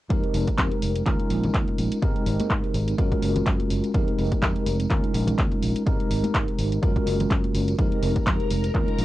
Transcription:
0.09 fingered electric bass F2, tine electric piano G#3 C4 D#4 G4 A#4, kick, closed hi-hat, tambourine
0.24 closed hi-hat
0.34 fingered electric bass F1, open hi-hat, tambourine
0.48 kick, closed hi-hat, tambourine, high conga
0.58 fingered electric bass F2, kick, clap, closed hi-hat, tambourine
0.72 closed hi-hat
0.82 fingered electric bass F1, open hi-hat, tambourine
0.96 closed hi-hat, tambourine
1.06 fingered electric bass D#2, tine electric piano G#3 C#4 D#4 F4 A#4, kick, clap, closed hi-hat, tambourine, high conga
1.20 closed hi-hat
1.30 fingered electric bass A#1, open hi-hat, tambourine
1.44 closed hi-hat, tambourine, low conga
1.54 fingered electric bass D#2, kick, clap, closed hi-hat
1.68 closed hi-hat, high conga
1.78 fingered electric bass A#1, open hi-hat, tambourine
1.92 closed hi-hat, tambourine
2.02 fingered electric bass G#2, tine electric piano G#3 C4 D#4 G4 A#4, kick, closed hi-hat
2.16 closed hi-hat
2.26 fingered electric bass G#1, open hi-hat, tambourine
2.40 muted fingered electric bass stroke, closed hi-hat, tambourine, high conga
2.50 fingered electric bass G#2, kick, clap, closed hi-hat, tambourine
2.64 closed hi-hat
2.74 fingered electric bass G#1, open hi-hat, tambourine
2.88 closed hi-hat, tambourine
2.98 fingered electric bass F#2, tine electric piano G#3 C#4 F4 F#4 A#4, kick, closed hi-hat, tambourine, high conga
3.12 kick, closed hi-hat
3.22 fingered electric bass F#1, open hi-hat, tambourine
3.36 closed hi-hat, tambourine, low conga
3.46 fingered electric bass F#2, kick, clap, closed hi-hat, tambourine
3.60 closed hi-hat, high conga
3.70 fingered electric bass F#1, open hi-hat, tambourine
3.84 closed hi-hat, tambourine
3.94 fingered electric bass F2, tine electric piano G#3 C4 D#4 G4 A#4, kick, closed hi-hat, tambourine
4.08 closed hi-hat
4.18 fingered electric bass F1, open hi-hat, tambourine
4.32 muted fingered electric bass stroke, kick, closed hi-hat, tambourine, high conga
4.42 fingered electric bass F2, kick, clap, closed hi-hat, tambourine
4.56 closed hi-hat
4.66 fingered electric bass F1, open hi-hat, tambourine
4.80 closed hi-hat, tambourine
4.90 fingered electric bass D#2, tine electric piano G#3 C#4 D#4 F4 A#4, kick, clap, closed hi-hat, tambourine, high conga
5.04 closed hi-hat
5.14 fingered electric bass A#1, open hi-hat, tambourine
5.27 closed hi-hat, tambourine, low conga
5.39 fingered electric bass D#2, kick, clap, closed hi-hat
5.52 closed hi-hat, high conga
5.62 fingered electric bass A#1, open hi-hat, tambourine
5.76 closed hi-hat, tambourine
5.86 fingered electric bass G#2, tine electric piano G#3 C4 D#4 G4 A#4, kick, closed hi-hat, tambourine
6.00 closed hi-hat
6.10 fingered electric bass G#1, open hi-hat, tambourine
6.24 muted fingered electric bass stroke, closed hi-hat, tambourine, high conga
6.35 fingered electric bass G#2, kick, clap, closed hi-hat
6.48 closed hi-hat
6.58 fingered electric bass G#1, open hi-hat, tambourine
6.72 closed hi-hat, tambourine
6.82 fingered electric bass F#2, tine electric piano G#3 C#4 F4 F#4 A#4, kick, closed hi-hat, tambourine, high conga
6.96 kick, closed hi-hat
7.06 fingered electric bass F#1, open hi-hat, tambourine
7.20 closed hi-hat, tambourine, low conga
7.31 fingered electric bass F#2, kick, clap, closed hi-hat
7.44 closed hi-hat, high conga
7.54 fingered electric bass F#1, open hi-hat, tambourine
7.68 closed hi-hat, tambourine
7.78 fingered electric bass F2, tine electric piano G#3 C4 D#4 G4 A#4, string machine A#4 A#5, kick, closed hi-hat
7.92 closed hi-hat
8.03 fingered electric bass F1, open hi-hat, tambourine
8.16 kick, closed hi-hat, tambourine, high conga
8.27 fingered electric bass F2, kick, clap, closed hi-hat, tambourine
8.40 closed hi-hat
8.50 fingered electric bass F1, open hi-hat, tambourine
8.64 closed hi-hat, tambourine
8.74 fingered electric bass D#2, tine electric piano G#3 C#4 D#4 F4 A#4, kick, clap, closed hi-hat, tambourine, high conga
8.88 closed hi-hat
8.98 fingered electric bass A#1, open hi-hat, tambourine

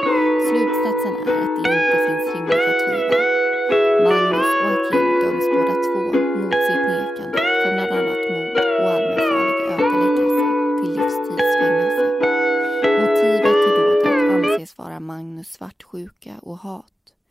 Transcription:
0.02 vibraphone D#4, pedal steel guitar B4, ukulele B4
0.06 ukulele D#4 F#4 A4
0.44 ukulele D#4 F#4 A4
0.67 ukulele D#4 F#4 A4 B4
1.27 ukulele D#4 F#4 A4 B4
1.64 vibraphone B4, pedal steel guitar G#5
1.87 ukulele D#4 F#4 A4 B4
2.26 ukulele D#4 F#4 A4
2.47 ukulele E4 F#4 G#4 B4, vibraphone B4
2.52 pedal steel guitar F#5
2.99 pedal steel guitar E5
3.09 ukulele E4 F#4 G#4 B4, vibraphone B4, pedal steel guitar F#5
3.69 ukulele E4 F#4 G#4 B4, vibraphone G#4, pedal steel guitar E5
4.09 vibraphone F#4, pedal steel guitar D5
4.30 ukulele E4 F#4 G#4 B4, vibraphone E4, pedal steel guitar C#5
4.68 ukulele E4 F#4 B4
4.91 ukulele C#4 F4 G#4 B4, vibraphone F4, pedal steel guitar B4
5.30 ukulele C#4 F4 B4
5.51 ukulele C#4 F4 G#4 B4
6.13 ukulele C#4 F4 G#4 B4
6.51 vibraphone B4, pedal steel guitar G#5
6.73 ukulele C#4 F4 G#4 B4
7.33 ukulele E4 F#4 A#4 C#5, vibraphone A#4
7.37 pedal steel guitar F#5
7.93 ukulele E4 F#4 A#4 C#5
8.55 ukulele E4 F#4 A#4 C#5, vibraphone A#4, pedal steel guitar E5
9.16 ukulele E4 F#4 A#4 C#5, vibraphone E4, pedal steel guitar C#5
9.78 vibraphone D4, ukulele D4 F#4 A4 B4, pedal steel guitar B4
10.15 ukulele D4 F#4 B4
10.37 ukulele D4 F#4 A4 B4
10.97 ukulele D4 F#4 A4 B4
11.38 vibraphone B4, pedal steel guitar G#5
11.59 ukulele D4 F#4 A4 B4
11.98 ukulele D4 F#4 B4
12.20 ukulele D4 E4 G#4 B4, vibraphone B4, pedal steel guitar F#5
12.82 ukulele D4 E4 G#4 B4, vibraphone G#4, pedal steel guitar E5
13.42 ukulele D4 E4 G#4 B4, vibraphone G#4, pedal steel guitar D5
14.03 vibraphone D4, ukulele D4 E4 G#4 B4, pedal steel guitar B4
14.43 vibraphone G#4, pedal steel guitar E5

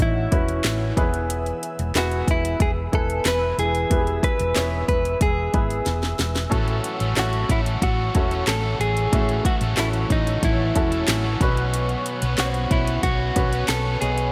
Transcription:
Already playing: grand piano A2 E3 A3 C#4 E4 F#4 A4, analog synth pad C#5 F#5 E6, downlifter
0.00 fingered electric bass A1, clean electric guitar E4
0.31 fingered electric bass E1, grand piano C#4 E4 F#4 B4, kick, closed hi-hat
0.48 closed hi-hat
0.64 fingered electric bass A1, snare, clap, closed hi-hat
0.96 fingered electric bass E1, grand piano E3 B3 E4 G#4 B4, analog synth pad B4 E5 G#5 E6, kick, closed hi-hat
1.14 closed hi-hat
1.30 closed hi-hat
1.46 closed hi-hat
1.63 closed hi-hat
1.79 fingered electric bass E1, closed hi-hat
1.95 fingered electric bass E1, grand piano B3 E4 G#4 B4, clean electric guitar F#4, snare, clap, closed hi-hat
2.12 closed hi-hat
2.28 fingered electric bass E1, clean electric guitar E4, kick, closed hi-hat
2.45 closed hi-hat
2.60 fingered electric bass E1, clean electric guitar G#4, kick, closed hi-hat
2.92 fingered electric bass E1, grand piano B3 E4 B4 G#5, clean electric guitar A4, kick, closed hi-hat
3.10 closed hi-hat
3.25 fingered electric bass E1, clean electric guitar B4, snare, clap, closed hi-hat
3.58 fingered electric bass E1, grand piano E3, clean electric guitar G#4, closed hi-hat
3.75 closed hi-hat
3.90 fingered electric bass E1, grand piano B3 E4 G4 B4, kick, closed hi-hat
3.97 grand piano G#4
4.07 closed hi-hat
4.23 clean electric guitar B4, kick, closed hi-hat
4.40 fingered electric bass E1, closed hi-hat
4.54 fingered electric bass E1, grand piano B3 E4 G#4 C#5, snare, clap, closed hi-hat
4.88 fingered electric bass E1, clean electric guitar B4, kick, closed hi-hat
5.05 closed hi-hat
5.21 fingered electric bass E1, clean electric guitar G#4, kick, closed hi-hat
5.53 fingered electric bass G#1, grand piano B3 E4 G#4 B4, kick, closed hi-hat
5.70 closed hi-hat
5.86 fingered electric bass E1, snare, closed hi-hat
6.03 snare, closed hi-hat
6.19 fingered electric bass E1, snare, closed hi-hat
6.36 snare, closed hi-hat
6.50 fingered electric bass A1, grand piano A2 C#4 E4 F#4 A4, overdriven electric guitar A2 E3 F#3 A3 C#4, analog synth pad C#5 F#5, kick, closed hi-hat
6.54 overdriven electric guitar A4
6.68 closed hi-hat
6.84 closed hi-hat
7.00 fingered electric bass A1, overdriven electric guitar F#3 A3 C#4 A4, closed hi-hat
7.16 fingered electric bass A1, grand piano C#4 E4 F#4 A4, clean electric guitar F#4, snare, clap, closed hi-hat
7.33 closed hi-hat
7.49 fingered electric bass A1, overdriven electric guitar F#3 A3 C#4 A4, clean electric guitar E4, kick, closed hi-hat
7.66 closed hi-hat
7.81 fingered electric bass A1, overdriven electric guitar A2 E3 F#3 A3 C#4 A4, clean electric guitar F#4, kick, closed hi-hat
8.15 fingered electric bass E1, grand piano C#4 E4 F#4 A4, kick, closed hi-hat
8.30 overdriven electric guitar F#3 A3 C#4 A4, closed hi-hat
8.47 fingered electric bass A1, clean electric guitar A4, snare, clap, closed hi-hat
8.63 overdriven electric guitar A2 E3 F#3 A3 C#4 A4
8.80 fingered electric bass A1, clean electric guitar G#4, closed hi-hat
8.97 closed hi-hat
9.12 fingered electric bass A1, overdriven electric guitar A2 E3 F#3 A3 C#4 A4, grand piano A2 A3 C#4 E4 F#4, kick, closed hi-hat
9.29 closed hi-hat
9.45 clean electric guitar F#4, kick, closed hi-hat
9.61 fingered electric bass A1, overdriven electric guitar F#3 A3 C#4 A4, closed hi-hat
9.76 fingered electric bass A1, grand piano E3 C#4 F#4 A4, clean electric guitar E4, snare, clap, closed hi-hat
9.93 closed hi-hat
10.09 fingered electric bass A1, overdriven electric guitar F#3 A3 C#4 A4, clean electric guitar D#4, kick, closed hi-hat
10.27 closed hi-hat
10.42 fingered electric bass A1, overdriven electric guitar A2 E3 F#3 A3 C#4 A4, clean electric guitar E4, kick, closed hi-hat
10.75 fingered electric bass E1, grand piano C#4 E4 F#4 A4, kick, closed hi-hat
10.91 overdriven electric guitar F#3 A3 C#4 A4, closed hi-hat
11.08 fingered electric bass A1, snare, clap, closed hi-hat
11.24 overdriven electric guitar A2 E3 F#3 A3 C#4 A4
11.40 fingered electric bass B1, overdriven electric guitar B2 F#3 B3 C#4 B4, grand piano B2 B3 C#4 F#4 B4, analog synth pad B4 C#5 C#6, kick, closed hi-hat
11.57 closed hi-hat
11.74 closed hi-hat
11.89 closed hi-hat
12.06 closed hi-hat
12.21 fingered electric bass B1, overdriven electric guitar B3 C#4 B4, closed hi-hat
12.38 fingered electric bass B1, grand piano B3 C#4 F#4 C5, clean electric guitar F#4, snare, clap, closed hi-hat
12.46 grand piano C#5
12.54 closed hi-hat
12.70 fingered electric bass B1, overdriven electric guitar F#3 B3 C#4 B4, clean electric guitar E4, kick, closed hi-hat
12.87 closed hi-hat
13.03 fingered electric bass B1, overdriven electric guitar B2 F#3 B3 C#4 B4, clean electric guitar F#4, kick, closed hi-hat
13.35 fingered electric bass B1, grand piano B3 C#4 F#4 B4, kick, closed hi-hat
13.52 overdriven electric guitar B3 C#4 B4, closed hi-hat
13.68 fingered electric bass B1, clean electric guitar A4, snare, clap, closed hi-hat
13.85 overdriven electric guitar B2 F#3 B3 C#4 B4
14.01 fingered electric bass B1, grand piano B2, clean electric guitar G#4, analog synth pad B5, closed hi-hat
14.18 closed hi-hat

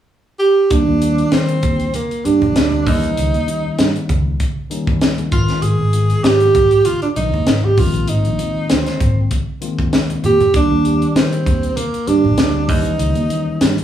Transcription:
0.39 tenor saxophone G4
0.70 fingered electric bass D#2, tine electric piano D#3 G3 A#3 D4 F4, tenor saxophone D4, kick, closed hi-hat
0.88 fingered electric bass D#2
1.01 tine electric piano D#3 G3 A#3 D4 F4, closed hi-hat
1.18 closed hi-hat
1.32 fingered electric bass D#3, tenor saxophone C4, snare, closed hi-hat
1.48 closed hi-hat
1.63 fingered electric bass D#2, kick, closed hi-hat, high conga, low conga
1.80 closed hi-hat
1.94 tenor saxophone A#3, closed hi-hat, high conga
2.11 muted fingered electric bass stroke, closed hi-hat
2.24 fingered electric bass G2, tine electric piano D3 G3 A#3 D4 G4, tenor saxophone D4, closed hi-hat
2.42 fingered electric bass A#1, high conga, low conga
2.56 fingered electric bass D2, snare, closed hi-hat
2.72 high conga
2.85 fingered electric bass D#2, tine electric piano D#3 E3 G3 A#3 C#4, tenor saxophone D#4, kick, open hi-hat, low conga
3.03 closed hi-hat
3.17 fingered electric bass C#2, closed hi-hat
3.34 fingered electric bass D#2, closed hi-hat
3.47 tine electric piano D#3 G3 A#3 C#4 D#4, closed hi-hat
3.65 muted fingered electric bass stroke
3.79 fingered electric bass G2, snare, closed hi-hat
3.96 closed hi-hat
4.09 fingered electric bass C#2, kick, closed hi-hat, high conga, low conga
4.40 kick, closed hi-hat, high conga
4.70 tine electric piano D#3 G3 A#3 C#4 D#4, closed hi-hat
4.87 kick, high conga, low conga
5.01 snare, closed hi-hat
5.18 closed hi-hat, high conga
5.32 fingered electric bass G#1, tine electric piano D#3 F3 G#3 B3 F4, tenor saxophone F4, kick, closed hi-hat, low conga
5.48 muted fingered electric bass stroke, snare, closed hi-hat
5.62 fingered electric bass G#1, tenor saxophone G#4, closed hi-hat
5.79 fingered electric bass G#1
5.93 tine electric piano D#3 F3 G#3 B3 F4, closed hi-hat
6.10 closed hi-hat
6.24 fingered electric bass G#2, tenor saxophone G4, snare, closed hi-hat
6.40 closed hi-hat
6.55 fingered electric bass G#1, kick, closed hi-hat, high conga, low conga
6.71 closed hi-hat
6.85 tenor saxophone F4, closed hi-hat, high conga
7.02 tenor saxophone D4, muted fingered electric bass stroke, closed hi-hat
7.16 fingered electric bass B1, tine electric piano D#3 F3 G#3 B3 D#4, tenor saxophone D#4, closed hi-hat
7.33 fingered electric bass D#2, high conga, low conga
7.47 fingered electric bass G#1, snare, closed hi-hat
7.64 tenor saxophone G4, high conga
7.77 fingered electric bass A#1, tine electric piano D#3 G#3 A#3 C4 F4, tenor saxophone F4, kick, open hi-hat, low conga
7.94 closed hi-hat
8.08 fingered electric bass G#1, tenor saxophone D#4, closed hi-hat
8.25 fingered electric bass A#1, closed hi-hat
8.39 tine electric piano D#3 G#3 A#3 C4 F4, closed hi-hat, high conga
8.57 muted fingered electric bass stroke
8.70 fingered electric bass D2, tenor saxophone C4, snare, closed hi-hat
8.86 snare, closed hi-hat
9.00 fingered electric bass G#1, kick, closed hi-hat, high conga, low conga
9.31 kick, closed hi-hat, high conga
9.61 tine electric piano D#3 G#3 A#3 C4 F4, closed hi-hat
9.79 kick, high conga, low conga
9.93 snare, closed hi-hat, high conga
10.10 closed hi-hat, high conga
10.24 fingered electric bass A#2, tenor saxophone G4, closed hi-hat, low conga
10.40 muted fingered electric bass stroke, closed hi-hat, low conga
10.53 fingered electric bass D#2, tine electric piano D#3 G3 A#3 D4 F4, tenor saxophone D4, kick, closed hi-hat
10.71 fingered electric bass D#2
10.84 tine electric piano D#3 G3 A#3 D4 G4, closed hi-hat
11.02 closed hi-hat
11.09 tenor saxophone D4
11.16 fingered electric bass D#3, tenor saxophone C4, snare, closed hi-hat
11.33 closed hi-hat
11.46 fingered electric bass D#2, kick, closed hi-hat, low conga
11.63 closed hi-hat
11.77 tenor saxophone A#3, closed hi-hat, high conga
11.94 muted fingered electric bass stroke, closed hi-hat
12.06 fingered electric bass G2, tine electric piano D3 G3 A#3 D4 G4, tenor saxophone D4, closed hi-hat
12.24 fingered electric bass A#1, low conga
12.37 fingered electric bass D2, snare, closed hi-hat
12.67 fingered electric bass D#2, tine electric piano D#3 E3 G3 A#3 C#4, tenor saxophone D#4, kick, open hi-hat, low conga
12.85 closed hi-hat
12.99 fingered electric bass C#2, closed hi-hat
13.15 fingered electric bass D#2, closed hi-hat
13.29 tine electric piano D#3 E3 G3 A#3 C#4, closed hi-hat
13.47 muted fingered electric bass stroke
13.61 fingered electric bass G2, snare, closed hi-hat
13.78 closed hi-hat

